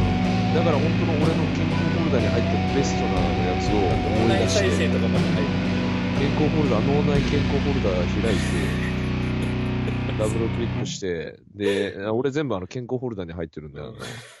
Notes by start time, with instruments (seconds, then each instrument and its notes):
Already playing: picked electric bass F#1, distorted electric guitar B1 F#2 B2, tonewheel organ F#3 B3 D4, lead electric guitar F#5
0.01 snare
0.21 picked electric bass A1, distorted electric guitar B1 F#2 B2, crash
0.70 distorted electric guitar B1 F#2 B2, crash
1.19 picked electric bass G1, distorted electric guitar B1 F#2 B2, snare, crash
1.69 distorted electric guitar B1 F#2 B2, lead electric guitar B4, crash
1.96 lead electric guitar D5
2.17 picked electric bass F#1, distorted electric guitar B1 F#2 B2, lead electric guitar E5, crash
2.44 lead electric guitar F#5
2.67 picked electric bass D1, distorted electric guitar B1 F#2 B2, crash
3.16 picked electric bass B0, distorted electric guitar B1 F#2 B2, kick, crash
3.66 distorted electric guitar B1 F#2 B2, kick, crash
3.91 kick, snare
4.15 picked electric bass F#1, distorted electric guitar B1 F#2 B2, crash
4.41 lead electric guitar E5
4.65 distorted electric guitar B1 F#2 B2, lead electric guitar D5, crash
4.92 lead electric guitar B4
5.14 picked electric bass G1, distorted electric guitar B1 F#2 B2, lead electric guitar B4, snare, crash
5.64 distorted electric guitar B1 F#2 B2, crash
6.15 picked electric bass A1, distorted electric guitar B1 F#2 B2, crash
6.65 distorted electric guitar B1 F#2 B2, crash
7.14 picked electric bass B0, distorted electric guitar B1 F#2 B2 F#3 D4, tonewheel organ B2 F#3, kick, crash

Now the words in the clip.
うん。だから本当の俺の健康フォルダに入ってるベストなあのやつをあ脳思い出内再して、生とかまで入るんだ。うん健康フォルダ、脳内健康フォルダ開いて、ダブルクリックして、で、俺全部あの健康フォルダに入ってるんだよ。